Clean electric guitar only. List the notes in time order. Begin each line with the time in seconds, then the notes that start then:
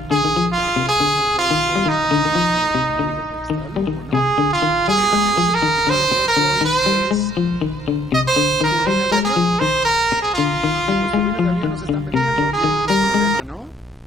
0.11 D3
0.24 D#3
0.36 F3
0.76 C3
1.00 D3
1.51 D#3
1.75 G3
1.86 D#3
2.11 D3
2.25 D#3
2.35 F3
2.75 C3
2.99 D3
3.50 D#3
3.76 G3
3.87 D#3
4.13 C3
4.38 D3
4.62 D#3
4.88 G3
5.13 G#3
5.37 F3
5.62 D#3
5.87 D3
6.12 muted clean electric guitar stroke
6.37 D3
6.61 D#3
6.86 G3
7.11 G#3
7.37 F3
7.61 D#3
7.88 D3
8.12 C3
8.36 D3
8.61 D#3
8.87 G3
9.12 G#3
9.36 F3
9.61 D#3
10.12 muted clean electric guitar stroke
10.38 D3
10.64 D#3
10.88 G3
11.13 G#3
11.39 F3
11.63 D#3
11.89 D3
12.14 C3
12.38 D3
12.64 D#3
12.90 G3
13.14 G#3